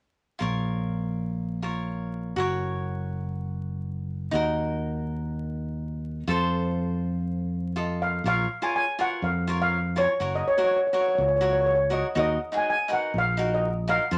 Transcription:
0.39 A#1 F4 A#4 C#5
1.62 F4 A#4 C#5
2.36 F#1 F#4 A#4 C#5
4.31 D#2 D#4 F#4 A#4
6.28 F2 F4 A4 C5
7.76 F4 A4 D#5
8.02 F5
8.24 A#1 F4 A#4 C#5 F5
8.62 F4 A#4 C#5 G#5
8.76 G#5
8.99 F4 A#4 C#5 F#5
9.22 F2 F5
9.47 F4 A#4 C#5
9.62 F5
9.96 F4 A#4 C#5
10.20 F#1 F#4 A#4 C#5
10.35 D#5
10.48 C#5
10.57 F#4 A#4 C#5
10.64 C#5
10.71 C#5
10.76 C#5
10.87 C#5
10.93 F#4 A#4 C#5
11.01 C#5
11.08 C#5
11.15 C#2 C#5
11.21 C#5
11.28 C#5
11.36 C#5
11.41 F#4 A#4 C#5
11.53 C#5
11.61 C#5
11.66 C#5
11.75 C#5
11.90 F#4 A#4 C#5 D#5
12.15 D#2 D#4 F#4 A#4
12.19 D#5
12.52 D#4 F#4 G#4
12.57 G#5
12.70 G#5
12.88 D#4 F#4 A#4
12.93 F#5
13.14 A#1
13.18 F5
13.37 D#4 F#4 A#4
13.54 D#5
13.88 D#4 F#4 A#4 F5
14.11 F2 F4 A4 C5

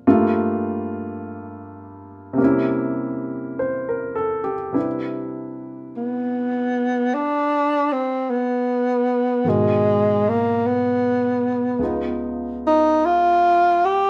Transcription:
0.07 G2 G3 A3 A#3 F4
2.33 C3 G3
2.38 A#3 C#4
2.44 E4
3.59 C5
3.89 A#4
4.15 A4
4.44 G4
4.72 C3 G3 D4 E4 B4
5.97 B3
7.14 D4
7.93 C4
8.30 B3
9.44 G#2 B2 D#3 F#4 A#4
9.49 G#3
10.29 A#3
10.67 B3
11.79 C#2 C#3 B3
11.83 D#4 F4
12.67 D#4
13.06 F4
13.85 G4

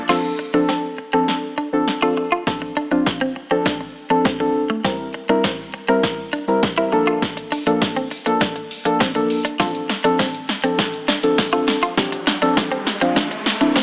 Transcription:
0.09 F3 C4 D4 F4 A4, snare, crash
0.39 muted clean electric guitar stroke
0.54 F3 C4 D4 A4
0.69 C4, snare
0.98 muted clean electric guitar stroke
1.13 F3 C4 D4 A4
1.28 snare
1.58 D4
1.73 F3 C4 D4 A4
1.88 snare
2.02 F3 C4 D4 F4 A4
2.17 muted clean electric guitar stroke
2.32 F4
2.47 F3 C4 D4 A4, kick, snare
2.62 muted clean electric guitar stroke
2.77 D4
2.91 F3 C4 D4 F4
3.06 kick, snare
3.21 C4
3.36 muted clean electric guitar stroke
3.51 F3 C4 D4 A4
3.66 D4, kick, snare
3.81 muted clean electric guitar stroke
4.10 F3 C4 D4 A4
4.25 C4, kick, snare
4.40 F3 C4 D4 A4, muted clean electric guitar stroke
4.70 A3
4.84 G3 C4 E4 A#4, kick, snare, shaker
4.99 shaker
5.14 muted clean electric guitar stroke, shaker
5.29 G3 C4 D4 E4 A#4, shaker
5.44 C4, kick, snare, shaker
5.59 shaker
5.74 muted clean electric guitar stroke, shaker
5.88 G3 C4 E4 A#4, shaker
6.03 kick, snare, shaker
6.18 shaker
6.33 D4, shaker
6.48 G3 C4 E4 A#4, shaker
6.63 kick, snare, shaker
6.77 G3 C4 E4 A#4, shaker
6.92 F3 A#3 D4 A4, muted clean electric guitar stroke, shaker
7.07 F4, shaker
7.22 kick, snare, shaker
7.37 muted clean electric guitar stroke, closed hi-hat, shaker
7.52 D4, open hi-hat, shaker
7.67 F3 A#3 D4 A4, closed hi-hat, shaker
7.82 kick, snare, shaker
7.96 C4, closed hi-hat, shaker
8.11 muted clean electric guitar stroke, open hi-hat, shaker
8.26 F3 A#3 D4 A4, closed hi-hat, shaker
8.41 D4, kick, snare, shaker
8.56 muted clean electric guitar stroke, closed hi-hat, shaker
8.71 open hi-hat, shaker
8.85 F3 A#3 D4 A4, closed hi-hat, shaker
9.00 C4, kick, snare, shaker
9.15 F3 A#3 D4 A4, muted clean electric guitar stroke, closed hi-hat, shaker
9.30 open hi-hat, shaker
9.45 D4, closed hi-hat, shaker
9.60 F3 C4 D4 F4 A4, kick, snare, tambourine, riser, shaker
9.75 closed hi-hat, shaker
9.89 muted clean electric guitar stroke, snare, open hi-hat, tambourine, shaker
10.04 F3 C4 D4 A4, closed hi-hat, shaker
10.19 C4, kick, snare, tambourine, shaker
10.34 closed hi-hat, shaker
10.49 muted clean electric guitar stroke, snare, open hi-hat, tambourine, shaker
10.64 F3 C4 D4 A4, closed hi-hat, shaker
10.79 kick, snare, tambourine, shaker
10.94 closed hi-hat, shaker
11.08 D4, snare, open hi-hat, tambourine, shaker
11.23 F3 C4 D4 A4, closed hi-hat, shaker
11.38 kick, snare, tambourine, shaker
11.53 F3 C4 D4 F4 A4, closed hi-hat, shaker
11.68 muted clean electric guitar stroke, snare, open hi-hat, tambourine, shaker
11.83 F4, closed hi-hat, shaker
11.97 F3 C4 D4 G4, kick, snare, tambourine, shaker
12.12 muted clean electric guitar stroke, closed hi-hat, shaker
12.27 D4, snare, open hi-hat, shaker
12.42 F3 C4 D4 A4, closed hi-hat, shaker
12.57 kick, snare, tambourine, shaker
12.72 C4, closed hi-hat, shaker
12.87 muted clean electric guitar stroke, snare, open hi-hat, tambourine, shaker
13.01 F3 C4 D4 F4, closed hi-hat, shaker
13.16 D4, kick, snare, tambourine, shaker
13.31 muted clean electric guitar stroke, closed hi-hat, shaker
13.46 snare, open hi-hat, tambourine, shaker
13.61 F3 C4 D4 E4, closed hi-hat, shaker
13.76 C4, kick, snare, tambourine, shaker

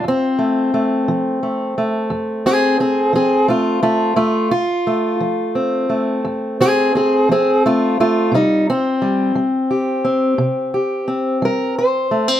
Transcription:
0.04 F2
0.08 C4
0.39 A3
0.74 A3
1.08 F3
1.43 A3
1.78 A3
2.10 F2
2.46 C4 G#4
2.80 C4 G#4
3.13 F3 C4 G#4
3.48 A3 F4
3.83 A3 F4
4.16 F2 A3 F4
4.51 F4
4.87 A3
5.20 F3
5.55 C4
5.89 A3
6.25 F2
6.61 C4 G#4
6.95 C4 G#4
7.29 F3 C4 G#4
7.66 A3 F4
8.00 A3 F4
8.32 C3 G3 D#4
8.70 C4
9.02 G3
9.35 G3
9.71 G4
10.04 C4
10.38 C3
10.74 G4
11.08 C4
11.42 G3 A#4
11.78 C5
12.11 A3
12.28 C4

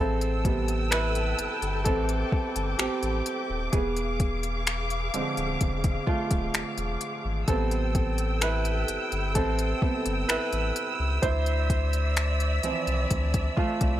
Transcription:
Already playing: G#4 A4 E5 G5
0.00 A1 C4 A5 E6
0.21 closed hi-hat
0.45 C3 G3 B3, kick, closed hi-hat
0.68 closed hi-hat
0.91 E4 B4, finger snap, closed hi-hat
1.15 closed hi-hat
1.39 G1, closed hi-hat
1.62 G1, closed hi-hat
1.85 A1 C4 A4 D6, kick, closed hi-hat
2.09 closed hi-hat
2.32 kick
2.56 G1, closed hi-hat
2.78 A1 C4 G4, finger snap, closed hi-hat
3.03 A1, closed hi-hat
3.26 closed hi-hat
3.50 D#1
3.72 E1 B3 G#4 F5, kick, closed hi-hat
3.96 closed hi-hat
4.20 kick, closed hi-hat
4.43 closed hi-hat
4.67 finger snap, closed hi-hat
4.90 closed hi-hat
5.14 D1 D3 F3 G#3 C4, closed hi-hat
5.37 D1, closed hi-hat
5.61 E1, kick, closed hi-hat
5.84 kick, closed hi-hat
6.07 A3 F4, kick
6.31 D1, kick, closed hi-hat
6.54 E1, finger snap, closed hi-hat
6.78 E1, closed hi-hat
7.01 closed hi-hat
7.25 G#1
7.48 A1 C3 G3 B3 C4 A4 G5 E6, kick, closed hi-hat
7.71 closed hi-hat
7.95 kick, closed hi-hat
8.18 closed hi-hat
8.41 E4 B4, finger snap, closed hi-hat
8.65 closed hi-hat
8.88 G1, closed hi-hat
9.12 G1, closed hi-hat
9.35 A1 C4 A4, kick, closed hi-hat
9.59 closed hi-hat
9.82 C3 G3 B3, kick
10.06 G1, closed hi-hat
10.29 A1 E4 B4, finger snap, closed hi-hat
10.53 A1, closed hi-hat
10.76 closed hi-hat
10.99 C#2
11.22 D2 E4 C5 D5 E5, kick, closed hi-hat
11.46 closed hi-hat
11.70 kick, closed hi-hat
11.93 closed hi-hat
12.17 finger snap, closed hi-hat
12.40 closed hi-hat
12.63 C2 E3 F3 C4, closed hi-hat
12.87 C2, closed hi-hat
13.11 D2, kick, closed hi-hat
13.34 kick, closed hi-hat
13.57 A3 F4, kick
13.81 C2, kick, closed hi-hat

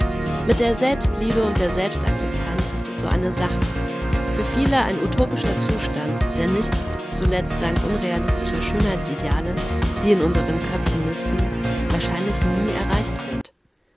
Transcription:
Already playing: D#3 F#3 A#3 F5
0.00 D#1 A#3 F4 F#4 G#4 D#5, kick, closed hi-hat, cabasa
0.13 D#1, closed hi-hat
0.26 D#1, open hi-hat, cabasa
0.39 D#1, closed hi-hat, cabasa
0.52 D#1, kick, snare, clap, closed hi-hat, cabasa
0.65 D#1, closed hi-hat
0.78 open hi-hat, cabasa
0.91 D#1, closed hi-hat, cabasa
1.03 D#1, kick, closed hi-hat, cabasa
1.17 D#1, closed hi-hat
1.29 D#1 A#3 F4 F#4 D#5, snare, open hi-hat, cabasa
1.42 D#2, closed hi-hat, cabasa
1.56 D#1, kick, snare, clap, closed hi-hat, cabasa
1.68 D#1 A#3 F4 F#4 D#5, closed hi-hat
1.81 open hi-hat, cabasa
1.94 C#2, closed hi-hat, cabasa
2.07 A#1 C#3 F3 A#3 C#4 F4 C5, kick, closed hi-hat, cabasa
2.20 A#1, closed hi-hat
2.33 G#1, open hi-hat, cabasa
2.45 A#1, closed hi-hat, cabasa
2.59 A#1, kick, snare, clap, closed hi-hat, cabasa
2.72 A#1, closed hi-hat
2.85 open hi-hat, cabasa
2.98 A#1, closed hi-hat, cabasa
3.10 A#1, kick, closed hi-hat, cabasa
3.24 A#1, closed hi-hat
3.37 A#1 A#3 C#4 F4 C5, open hi-hat, cabasa
3.49 A#1, closed hi-hat, cabasa
3.62 A#1, kick, snare, clap, closed hi-hat, cabasa
3.75 A#1 A#3 C#4 F4 C5, closed hi-hat
3.88 open hi-hat, cabasa
4.01 A#1, closed hi-hat, cabasa
4.13 A#1 A#3 C#4 D#4 F4 C5, kick, closed hi-hat, cabasa
4.27 A#1, closed hi-hat
4.40 A#1, open hi-hat, cabasa
4.53 A#1, closed hi-hat, cabasa
4.66 A#1, kick, snare, clap, closed hi-hat, cabasa
4.79 A#1, closed hi-hat
4.92 open hi-hat, cabasa
5.05 A#1, closed hi-hat, cabasa
5.18 A#1, kick, closed hi-hat, cabasa
5.31 A#2, closed hi-hat
5.43 A#1 A#3 C#4 F4 C5, snare, open hi-hat, cabasa
5.56 A#2, closed hi-hat, cabasa
5.69 A#1, kick, snare, clap, closed hi-hat, cabasa
5.82 A#1 A#3 C#4 F4 C5, closed hi-hat
5.95 open hi-hat, cabasa
6.08 A#2, closed hi-hat, cabasa
6.21 D#1 D#3 F#3 A#3 F4 F#4 D#5 F5, kick, closed hi-hat, cabasa
6.34 D#1, closed hi-hat
6.47 C#2, open hi-hat, cabasa
6.60 D#1, closed hi-hat, cabasa
6.72 D#1, kick, snare, clap, closed hi-hat, cabasa
6.85 D#1, closed hi-hat
6.99 open hi-hat, cabasa
7.11 D#1, closed hi-hat, cabasa
7.24 D#1, kick, closed hi-hat, cabasa
7.38 D#1, closed hi-hat
7.50 D#1 A#3 F4 F#4 D#5, open hi-hat, cabasa
7.63 D#1, closed hi-hat, cabasa
7.76 D#1, kick, snare, clap, closed hi-hat, cabasa
7.89 D#1 A#3 F4 F#4 D#5, closed hi-hat
8.02 open hi-hat, cabasa
8.15 D#1, closed hi-hat, cabasa
8.28 D#1 A#3 F4 F#4 D#5, kick, closed hi-hat, cabasa
8.41 D#1, closed hi-hat
8.53 D#1, open hi-hat, cabasa
8.66 D#1, closed hi-hat, cabasa
8.80 D#1, kick, snare, clap, closed hi-hat, cabasa
8.93 D#1, closed hi-hat
9.05 open hi-hat, cabasa
9.19 D#1, closed hi-hat, cabasa
9.31 D#1, kick, closed hi-hat, cabasa
9.44 D#1, closed hi-hat
9.57 D#1 A#3 F4 F#4 D#5, snare, open hi-hat, cabasa
9.70 D#2, closed hi-hat, cabasa
9.82 D#1, kick, snare, clap, closed hi-hat, cabasa
9.96 D#1 A#3 F4 F#4 D#5, closed hi-hat
10.09 open hi-hat, cabasa
10.22 C#2, closed hi-hat, cabasa
10.35 A#1 C#3 F3 A#3 C#4 F4 C5, kick, closed hi-hat, cabasa
10.48 A#1, closed hi-hat
10.60 G#1, open hi-hat, cabasa
10.74 A#1, closed hi-hat, cabasa
10.86 A#1, kick, snare, clap, closed hi-hat, cabasa
11.00 A#1, closed hi-hat
11.12 open hi-hat, cabasa
11.26 A#1, closed hi-hat, cabasa
11.39 A#1, kick, closed hi-hat, cabasa
11.51 A#1, closed hi-hat
11.64 A#1 A#3 C#4 F4 C5, open hi-hat, cabasa
11.77 A#1, closed hi-hat, cabasa
11.90 A#1, kick, snare, clap, closed hi-hat, cabasa
12.03 A#1 A#3 C#4 F4 C5, closed hi-hat
12.16 open hi-hat, cabasa
12.29 A#1, closed hi-hat, cabasa
12.41 A#1 A#3 C#4 F4 C5, kick, closed hi-hat, cabasa
12.55 A#1, closed hi-hat
12.68 A#1, open hi-hat, cabasa
12.80 A#1, closed hi-hat, cabasa
12.93 A#1, kick, snare, clap, closed hi-hat, cabasa
13.06 A#1, closed hi-hat
13.19 clap, open hi-hat, cabasa
13.32 A#1, closed hi-hat, cabasa

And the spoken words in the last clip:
Mit der Selbstliebe und der Selbstakzeptanz ist es so eine Sache. Für viele ein utopischer Zustand, der nicht zuletzt dank unrealistischer Schönheitsideale, die in unseren Köpfen nisten, wahrscheinlich nie erreicht wird.